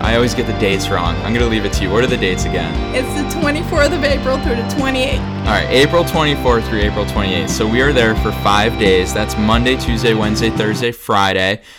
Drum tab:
CC |x---x---x---x---|x---x---x---x---|x---x---x---x---|x---x---x-------|
SD |----o-------o---|----o-------o---|----o-------o--o|----o-------oooo|
BD |o-----o-o-o---o-|o-----o-o-o---o-|o-----o-o-o---o-|o-------o-o-----|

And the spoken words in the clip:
I always get the dates wrong. I'm going to leave it to you. What are the dates again? It's the 24th of April through the 28th. All right, April 24th through April 28th. So we are there for five days. That's Monday, Tuesday, Wednesday, Thursday, Friday.